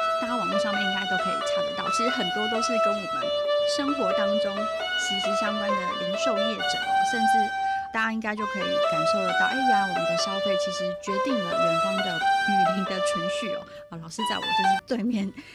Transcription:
X:1
M:6/8
L:1/8
Q:3/8=89
K:Dmix
V:1 name="Hurdy-gurdy"
e2 d f2 e | d2 e f2 e- | e2 d d2 e | d2 e f2 e |
d c d e d f | g4 z2 | z c d e2 f | g2 e d3 |
z c d e2 f | g2 e d3 | z3 b a g |]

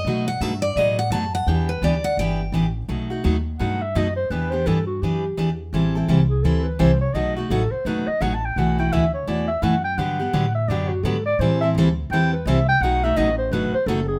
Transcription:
X:1
M:4/4
L:1/16
Q:"Swing" 1/4=169
K:Bphr
V:1 name="Steel-string acoustic guitar"
^d2 f2 e2 =d2 ^d2 f2 a2 f2 | g2 B2 d2 f2 g6 z2 | z16 | z16 |
z16 | z16 | z16 | z16 |
z16 | z16 |]
V:2 name="Clarinet"
z16 | z16 | z8 f2 e2 ^d2 c2 | B2 c2 A2 F2 G6 z2 |
z6 ^G2 A2 B2 c2 ^c2 | ^d2 F2 A2 c2 B2 d2 (3f2 a2 g2 | f2 g2 e2 ^c2 d2 e2 f2 g2 | f6 e2 d2 F2 A2 d2 |
c2 e2 z4 g2 B2 e2 g2 | f2 e2 ^d2 c2 B2 c2 A2 ^G2 |]
V:3 name="Steel-string acoustic guitar"
[B,,F,A,^DF]2 z2 [B,,F,A,DF] z3 [B,,F,A,DF]2 z2 [B,,F,A,DF] z3 | [E,B,DG]2 z2 [E,B,DG] z3 [E,B,DG]2 z2 [E,B,DG] z3 | [B,,F,A,^DF]2 [A,DF]2 [B,,F,A,DF] z3 [B,,F,A,DF]2 z2 [B,,F,A,DF] z3 | [E,B,DG]2 [B,DG]2 [E,B,DG] z3 [E,B,DG]2 z2 [E,B,DG] z3 |
[E,G,CEA]2 [CEA]2 [E,G,CEA] z3 [E,G,CEA]2 z2 [E,G,CEA] z3 | [B,,F,A,^DF]2 [A,DF]2 [B,,F,A,DF] z3 [B,,F,A,DF]2 z2 [B,,F,A,DF] z3 | [B,,E,A,EF]2 [A,EF]2 [B,,E,A,EF] z3 [B,,E,A,EF]2 z2 [B,,E,A,EF] z3 | [D,F,B,DG]2 [B,DG]2 [D,F,B,DG] z3 [D,F,B,DG]2 z2 [D,F,B,DG] z3 |
[E,G,CEA]2 [CEA]2 [E,G,CEA] z3 [E,G,CEA]2 z2 [E,G,CEA] z3 | [B,,F,A,^DF]2 [A,DF]2 [B,,F,A,DF] z3 [B,,F,A,DF]2 z2 [B,,F,A,DF] z3 |]
V:4 name="Upright bass" clef=bass
B,,4 G,,4 A,,4 F,,4 | E,,4 D,,4 G,,,4 A,,,4 | B,,,4 ^D,,4 G,,4 F,,4 | E,,4 G,,4 F,,4 E,,4 |
A,,,4 C,,4 D,,4 C,,4 | B,,,4 A,,,2 z2 F,,,2 z2 A,,,4 | B,,,4 D,,4 E,,4 F,,4 | G,,4 A,,4 F,,4 ^G,,4 |
A,,4 D,,4 E,,4 C,,4 | B,,,4 A,,,4 G,,,2 z2 F,,,4 |]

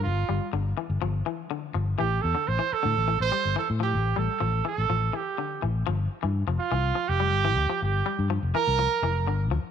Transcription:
X:1
M:4/4
L:1/16
Q:1/4=124
K:Gdor
V:1 name="Trumpet"
F4 z12 | G2 A2 c2 A4 c3 A2 G- | G2 A4 A4 G4 z2 | z6 F4 G6 |
G4 z2 B8 z2 |]
V:2 name="Clean electric guitar" clef=bass
F, z G,2 D,2 E,2 F,2 E,2 D,2 F,2 | E,2 z D,2 E,2 D,2 E,2 G,2 E,2 F,- | F, z G,2 F,2 E,2 F,2 E,2 D,2 E,2 | F,2 z E,2 F,2 E,2 F,2 G,2 E,2 F,- |
F, z G,2 F,2 E,2 F,2 E,2 D,2 F,2 |]
V:3 name="Fingered electric bass" clef=bass
G,,,2 G,,, z G,,,2 z G,,, G,,,2 z4 G,,,2 | A,,,2 E,, z A,,, z2 A,, A,,,2 A,,, z G,,, z A,,2 | A,,,2 A,,, z A,,,2 z A,,, A,,,2 z4 A,,,2 | G,,,2 z G,,2 F,,, z C,,2 z F,,,2 G,,,2 D,, z |
G,,,2 z G,,2 F,,, z C,,2 z F,,,2 G,,,2 D,, z |]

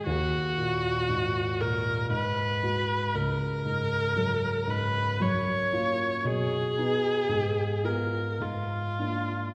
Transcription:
X:1
M:3/4
L:1/8
Q:1/4=58
K:Ebm
V:1 name="Viola"
G3 B c2 | B3 c d2 | A3 B F2 |]
V:2 name="Grand piano" clef=bass
E,, B,, A,, B,, A,, [A,G] | D,, A,, G,, A,, G,, [B,F] | =B,, [=B,^D] A,, [CF] A,, [_B,=D] |]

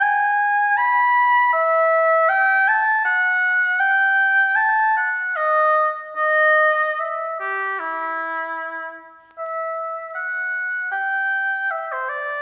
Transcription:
X:1
M:4/4
L:1/16
Q:1/4=78
K:Em
V:1 name="Oboe"
^g4 b4 e4 =g2 a2 | f4 g4 a2 f2 ^d3 z | ^d4 e2 G2 E6 z2 | e4 f4 g4 e c d2 |]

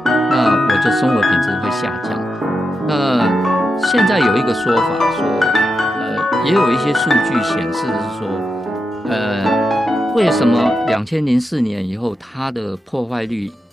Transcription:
X:1
M:4/4
L:1/16
Q:"Swing" 1/4=153
K:Bmix
V:1 name="Upright piano"
[ff']2 [ee']2 [dd']2 [gg']2 [ff']2 [dd']2 [gg']2 [ff']2 | [dbd']12- [dbd']2 z2 | [K:A] [Aa]2 [cac']4 [ff']2 [aa']2 [f^d'f']4- [fd'f'] e' | [Bb]2 [dbd']4 [ff']2 [aa']2 [fc'f']4 [cc']2 |
[Bb]2 [^db^d']4 [ff']2 [aa']2 [ee']2 [=d=d']2 [Bb]2 | [Aea]12 z4 | [cea]2 g2 f3 e [GBd]3 e f2 e2 |]
V:2 name="Upright piano"
[B,,D]4 [C,E]4 [D,F]4 [C,E]4 | B,,4 [A,,,A,,]4 [F,,,F,,]4 [G,,,G,,]4 | [K:A] F,,4 [A,CF]4 B,,4 [A,^DF]4 | E,4 [G,CF]4 A,,4 [A,CA]4 |
B,,4 [A,B,F]4 [E,A,CE]4 [E,G,B,E]4 | A,,4 [F,,F,]4 [G,,G,]4 [B,,B,]4 | [A,,C]4 [A,CE]4 G,,4 [B,E]4 |]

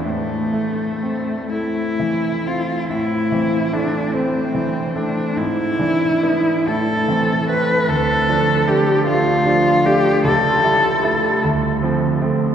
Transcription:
X:1
M:6/8
L:1/8
Q:3/8=49
K:Am
V:1 name="Cello"
A,3 E2 F | E2 D C2 D | E3 A2 B | A2 G F2 G |
A3 z3 |]
V:2 name="Grand piano"
A,, A, C A, E, C | A,, [E,C] [A,C] [A,C] [E,C] [A,C] | ^G,, [E,D] [B,D] A,, [E,C] [A,C] | D,, [F,D] [A,D] [A,D] [F,D] [A,D] |
^C,, [G,E] [A,E] D,, [F,=C] [A,C] |]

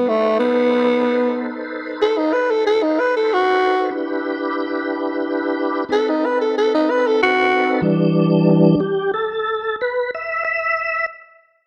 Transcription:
X:1
M:12/8
L:1/16
Q:3/8=62
K:Em
V:1 name="Tenor saxophone"
A,2 B,8 z2 A ^D B A A D B A F4 | z12 A ^D B A A D B A F4 | z24 |]
V:2 name="Tonewheel organ"
[^DABc]24 | [DEGB]12 [C^DAB]12 | z4 D2 G2 A4 B2 e2 e4 z4 |]
V:3 name="Tonewheel organ" clef=bass
z24 | z24 | [E,G,D]6 z16 z2 |]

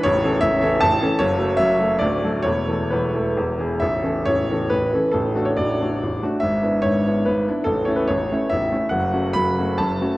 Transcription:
X:1
M:3/4
L:1/16
Q:1/4=141
K:A
V:1 name="Grand piano"
c4 e4 a4 | c4 e4 d4 | c4 B4 z4 | e4 c4 B4 |
A3 c d6 z2 | e4 c4 B4 | A2 c B c4 e4 | f4 b4 a4 |]
V:2 name="Grand piano" clef=bass
[A,,,,A,,,]2 [E,CA]2 [A,,,,A,,,]2 [E,CA]2 [A,,,,A,,,]2 [E,CA]2 | [F,,,F,,]2 [F,A,A]2 [F,,,F,,]2 [F,A,A]2 [D,,,D,,]2 [F,A,A]2 | [E,,,E,,]2 [E,A,A]2 [E,,,E,,]2 [E,A,A]2 [E,,,E,,]2 [E,B,G]2 | [A,,,,A,,,]2 [E,CA]2 [A,,,,A,,,]2 [E,CA]2 [A,,,,A,,,]2 [E,CA]2 |
[A,,,,A,,,]2 [A,DF]2 [A,,,,A,,,]2 [A,DF]2 [A,,,,A,,,]2 [A,DF]2 | [G,,,G,,]2 [B,DE]2 [G,,,G,,]2 [B,DE]2 [G,,,G,,]2 [B,DE]2 | [A,,,,A,,,]2 [A,CE]2 [A,,,,A,,,]2 [A,CE]2 [A,,,,A,,,]2 [A,CE]2 | [F,,,F,,]2 [A,CF]2 [F,,,F,,]2 [A,CF]2 [F,,,F,,]2 [A,CF]2 |]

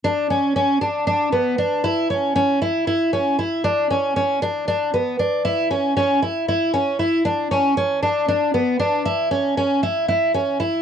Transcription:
X:1
M:7/8
L:1/8
Q:1/4=117
K:Bm
V:1 name="Twelve-string acoustic guitar"
D C C D D B, D | E C C E E C E | D C C D D B, D | E C C E E C E |
D C C D D B, D | E C C E E C E |]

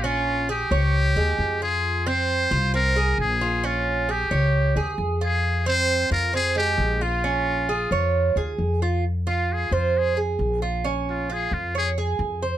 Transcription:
X:1
M:4/4
L:1/8
Q:1/4=133
K:Fm
V:1 name="Muted trumpet"
F2 G4- G A- | A c3 B2 A2 | F2 G4 z A- | A c2 B A G2 F- |
F6 z2 | z F A F A z3 | z F A F A z3 |]
V:2 name="Cuban tres"
D2 A d2 A,2 F- | F C2 F C A2 F | D2 A d2 A2 F- | F C2 F C A,2 F |
D2 A d2 A2 F | z F2 c2 A2 F | D2 F2 d A2 c |]
V:3 name="Upright bass" clef=bass
B,,,3 D,,2 E,, F,,2- | F,,3 C,,3 B,,,2- | B,,,3 D,,2 E,, F,,2- | F,,3 F,,3 B,,,2- |
B,,,3 F,,2 E,, F,,2- | F,,3 F,,3 B,,,2- | B,,,3 F,,3 F,,2 |]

